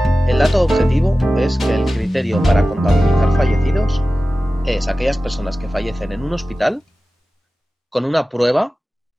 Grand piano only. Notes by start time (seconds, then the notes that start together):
Already playing: C5 D#5 A5
0.31 A3 C4 D#4 G4
0.69 A3 C4 D#4 A4
1.21 A3 C4 D#4 G4
1.61 A3 C4 D#4 G4
2.32 F2
2.39 D#3
2.45 A3 F5
2.51 D4
2.58 G4
2.77 F2
2.83 D#3
2.89 A3 C5 F5
2.95 D3 D#5
3.02 G4 G5
3.14 C6
3.24 D#6
3.35 G6
3.46 C7